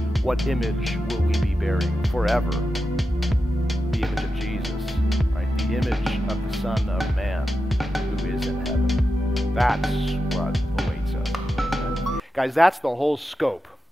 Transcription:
0.00 0.24 D2 loud
0.00 3.28 D3 medium
0.00 3.28 F3 medium
0.00 1.39 A3 medium
0.00 3.28 F4 medium
0.15 kick loud
0.15 closed hi-hat soft
0.25 1.18 A1 medium
0.39 closed hi-hat medium
0.63 closed hi-hat soft
0.86 closed hi-hat medium
1.10 closed hi-hat soft
1.19 1.41 D2 loud
1.34 closed hi-hat medium
1.43 2.13 D2 medium
1.43 3.30 B3 medium
1.43 kick loud
1.81 closed hi-hat soft
2.04 kick loud
2.04 closed hi-hat soft
2.13 3.07 A1 medium
2.28 closed hi-hat medium
2.52 closed hi-hat soft
2.75 closed hi-hat soft
2.99 kick loud
2.99 closed hi-hat soft
3.08 3.31 C2 medium
3.22 closed hi-hat soft
3.31 4.02 C2 medium
3.31 7.06 C3 medium
3.31 12.20 G3 medium
3.31 7.06 A3 medium
3.31 7.06 E4 medium
3.31 kick loud
3.70 closed hi-hat soft
3.93 kick medium
3.93 closed hi-hat soft
4.03 4.96 G1 medium
4.03 cross-stick soft
4.17 cross-stick medium
4.17 closed hi-hat soft
4.41 closed hi-hat soft
4.65 closed hi-hat medium
4.88 closed hi-hat soft
4.97 5.19 C2 loud
5.12 closed hi-hat soft
5.20 5.90 C2 medium
5.20 kick loud
5.59 closed hi-hat soft
5.82 kick medium
5.82 closed hi-hat soft
5.92 6.85 G1 medium
5.92 cross-stick soft
6.06 cross-stick medium
6.06 closed hi-hat soft
6.30 closed hi-hat soft
6.53 closed hi-hat soft
6.77 kick medium
6.77 closed hi-hat soft
6.86 7.08 A1 medium
7.00 cross-stick medium
7.00 closed hi-hat soft
7.09 7.80 B1 medium
7.09 10.84 D3 medium
7.09 10.84 B3 medium
7.09 10.84 G4 medium
7.09 kick loud
7.48 closed hi-hat medium
7.71 kick medium
7.71 closed hi-hat soft
7.80 8.74 G1 medium
7.80 cross-stick soft
7.95 cross-stick medium
7.95 closed hi-hat medium
8.18 closed hi-hat soft
8.42 closed hi-hat soft
8.66 closed hi-hat soft
8.75 8.97 B1 loud
8.89 closed hi-hat soft
8.99 9.68 B1 loud
8.99 kick loud
9.36 closed hi-hat medium
9.60 kick medium
9.60 closed hi-hat soft
9.69 10.63 G1 medium
9.69 cross-stick soft
9.84 cross-stick medium
9.84 closed hi-hat medium
10.08 closed hi-hat soft
10.31 closed hi-hat medium
10.55 kick medium
10.55 closed hi-hat soft
10.64 10.86 A1 medium
10.78 cross-stick medium
10.78 closed hi-hat medium
10.88 11.58 A1 medium
10.88 12.20 C3 medium
10.88 12.20 A3 medium
10.88 12.20 B3 medium
10.88 12.20 E4 medium
10.88 12.20 B4 medium
10.88 kick loud
11.26 closed hi-hat medium
11.35 finger snap medium
11.49 kick loud
11.49 closed hi-hat soft
11.58 12.20 E1 medium
11.58 11.84 E6 medium
11.58 cross-stick soft
11.72 cross-stick medium
11.72 closed hi-hat medium
11.96 closed hi-hat soft
12.06 12.20 D6 medium

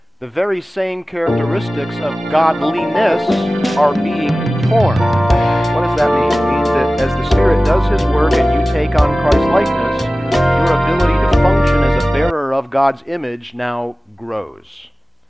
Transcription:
1.26 3.25 A#1 soft
1.26 3.25 A#2 soft
1.26 3.25 F3 soft
1.26 3.24 A#3 soft
1.26 3.25 D4 soft
1.26 3.24 F4 soft
1.26 3.25 F4 soft
1.26 2.59 A4 soft
1.26 2.59 A#4 soft
1.26 2.60 D5 soft
2.62 2.78 F5 soft
2.62 2.77 D6 soft
2.78 2.94 D5 soft
2.78 2.94 A#5 soft
2.95 3.11 C5 soft
2.95 3.11 A5 medium
3.12 3.44 A4 soft
3.12 3.43 F5 soft
3.27 5.26 G1 medium
3.27 5.26 G2 medium
3.27 5.26 F3 medium
3.27 4.60 B3 soft
3.27 5.26 B3 soft
3.27 4.60 D4 soft
3.27 5.25 F4 soft
3.27 3.35 F4 soft
3.27 5.26 G4 soft
3.27 5.27 D5 medium
3.27 snare soft
3.35 4.61 G4 medium
3.64 snare soft
3.95 high tom medium
4.29 mid tom medium
4.46 mid tom medium
4.62 4.79 B3 soft
4.62 4.78 G4 soft
4.62 4.94 G5 soft
4.62 mid tom medium
4.80 4.96 A4 medium
4.80 floor tom medium
4.96 5.12 D4 soft
4.96 5.95 F4 medium
4.96 5.61 A#4 medium
4.96 5.12 B4 medium
4.96 5.13 D5 medium
4.96 floor tom medium
5.00 5.95 D4 medium
5.13 5.31 F4 soft
5.13 5.46 D5 soft
5.13 floor tom medium
5.29 5.93 A#1 medium
5.29 6.27 A#2 soft
5.29 7.28 F3 soft
5.29 7.28 A#3 soft
5.29 5.37 C#4 soft
5.29 6.23 F4 medium
5.29 7.28 F4 medium
5.29 6.24 A#4 medium
5.29 5.37 C#5 medium
5.29 6.23 A5 medium
5.29 kick medium
5.29 crash medium
5.38 7.30 D4 soft
5.38 6.27 D5 medium
5.64 closed hi-hat soft
5.97 6.93 D2 medium
5.97 6.95 F4 medium
5.97 6.95 A4 medium
5.97 6.95 D5 medium
5.97 closed hi-hat soft
6.30 7.24 A#3 soft
6.30 7.23 F4 medium
6.30 7.23 A4 soft
6.30 7.24 D5 medium
6.30 cross-stick medium
6.30 closed hi-hat medium
6.65 closed hi-hat soft
6.98 7.29 F1 medium
6.98 7.29 C5 medium
6.98 closed hi-hat soft
7.31 7.94 G1 medium
7.31 8.28 G2 soft
7.31 9.28 F3 soft
7.31 7.38 A#3 soft
7.31 9.28 D4 soft
7.31 8.24 F4 medium
7.31 8.24 G4 medium
7.31 9.28 G4 medium
7.31 7.38 A#4 soft
7.31 8.04 B4 medium
7.31 8.25 D5 medium
7.31 kick medium
7.31 closed hi-hat medium
7.35 9.32 B2 soft
7.35 8.29 D4 medium
7.35 8.30 F4 medium
7.35 8.28 B4 medium
7.66 closed hi-hat soft
7.98 8.95 B1 medium
7.98 cross-stick soft
7.98 closed hi-hat soft
8.31 9.24 F4 medium
8.31 9.25 G4 medium
8.31 9.25 B4 medium
8.31 8.39 E5 medium
8.31 cross-stick medium
8.31 closed hi-hat medium
8.40 9.29 F5 medium
8.66 closed hi-hat soft
8.98 9.32 F1 medium
8.98 9.97 E4 medium
8.98 10.03 C5 medium
8.98 kick medium
8.98 closed hi-hat soft
9.31 9.95 G1 medium
9.31 10.28 G2 medium
9.31 10.33 E3 medium
9.31 10.31 A#3 soft
9.31 10.33 C4 soft
9.31 10.25 E4 medium
9.31 10.25 G4 medium
9.31 10.32 G4 medium
9.31 10.25 A#4 medium
9.31 10.25 C5 medium
9.31 kick medium
9.31 closed hi-hat medium
9.66 closed hi-hat soft
9.99 10.30 A#1 medium
9.99 10.34 E5 medium
9.99 closed hi-hat soft
10.31 10.96 F1 medium
10.31 11.31 F3 medium
10.31 11.32 A#3 soft
10.31 11.33 D#4 soft
10.31 11.25 F4 medium
10.31 11.25 G4 soft
10.31 11.33 G4 medium
10.31 11.26 A#4 medium
10.31 11.30 A#4 medium
10.31 11.30 C5 medium
10.31 11.26 D#5 medium
10.31 11.02 F5 medium
10.31 cross-stick medium
10.31 closed hi-hat medium
10.67 closed hi-hat soft
11.00 11.30 G1 medium
11.00 11.32 D#5 medium
11.00 closed hi-hat soft
11.31 11.96 F1 medium
11.31 12.31 F3 medium
11.31 12.31 A#3 soft
11.31 12.25 D4 medium
11.31 12.31 D4 soft
11.31 12.26 F4 medium
11.31 12.26 A#4 medium
11.31 12.31 A#4 medium
11.31 12.26 D5 medium
11.31 kick medium
11.31 closed hi-hat medium
11.36 12.31 A#4 medium
11.36 12.01 D5 medium
11.36 12.03 F5 medium
11.67 closed hi-hat soft
12.00 12.31 G1 medium
12.00 12.31 D5 medium
12.00 closed hi-hat soft

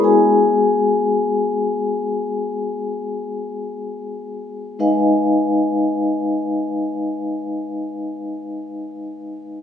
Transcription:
0.00 4.73 G#3 soft
0.00 4.73 B3 soft
0.00 4.74 F#4 soft
0.00 4.16 G#5 medium
0.05 4.13 G#4 soft
4.79 8.51 G#3 soft
4.79 8.51 D#4 soft
4.79 8.52 B4 soft
4.79 8.52 D#5 soft
4.79 8.52 F5 soft
4.79 8.52 G#5 soft

